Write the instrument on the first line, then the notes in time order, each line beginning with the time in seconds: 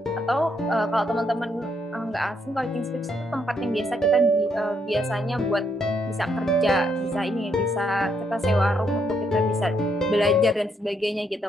nylon-string guitar
0.06 A2 A#4
0.58 F3 D4
1.08 A4
1.62 F3 D4
2.13 A2
2.63 E3 C#4
3.09 A#2 F5
3.56 G3 D4
3.80 E5
4.02 D5
4.50 G3 D4
4.94 C3 C5
5.39 G3 E4
5.81 A2 E5
6.26 F3 C4
6.48 D5
6.69 C5
7.12 F3 C4
7.54 A#2 A#4
8.00 F3 D4
8.44 G2 C5
8.87 A#3 D4
9.10 A#4
9.31 A2 A4
9.78 F3 D4
10.01 C5
10.25 A2 C#5